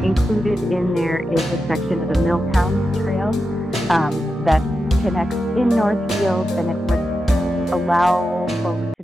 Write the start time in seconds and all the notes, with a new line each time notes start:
Already playing: A1 F3 A3 C4 F4 A4 C5
0.15 A#1 D3 F3 A#3 D4 A#4, kick, closed hi-hat
0.49 G4
0.57 F4, closed hi-hat
0.88 C5
0.96 A#4, closed hi-hat
1.29 D5
1.34 D2 C3 F#3 A3 C4 A4 C5, snare, closed hi-hat
1.75 A4, closed hi-hat
2.08 D5
2.14 F#1 C5, kick, closed hi-hat
2.53 G1 D3 G3 A#3 G4 A#4, kick, closed hi-hat
2.93 A4, closed hi-hat
3.33 G4, closed hi-hat
3.73 A#1, snare, closed hi-hat
4.11 D3 G3 A#3, closed hi-hat
4.52 D2, kick, closed hi-hat
4.91 D#2 D#3 G3 A#3 D#4, kick, closed hi-hat
5.31 A#4, closed hi-hat
5.70 D5, closed hi-hat
6.09 G2 D#3 G3 A#3 D#5, snare, closed hi-hat
6.48 C5, closed hi-hat
6.88 D#2 D#5, kick, closed hi-hat
7.27 F2 F3 A3 C4 A4 D5, kick, closed hi-hat
7.67 C5, closed hi-hat
8.06 D#5, closed hi-hat
8.47 A2, snare